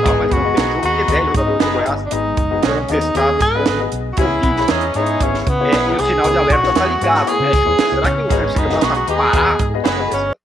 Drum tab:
HH |x-x-x-x-x-x-x-x-|x-x-x-xxx-x-x-x-|x-x-xxxxx-x-x-x-|x-x-x-x-x-x-x-x-|
SD |----o-------o---|----o-------o---|---oo----o--o---|---oo--o----o---|
BD |o-o-----o-o-----|--o-------o-----|o-o-----o-o-----|--o-------o---o-|

HH |x-x-xxx-x-x-x-x-|
SD |---oo-------o---|
BD |o-o-----o-o-----|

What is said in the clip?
tal, mas não teve jogo porque 10 jogadores do Goiás foram testados com Covid é, e o sinal de alerta está ligado, né, Juca? Será que o campeonato vai parar por causa dessa,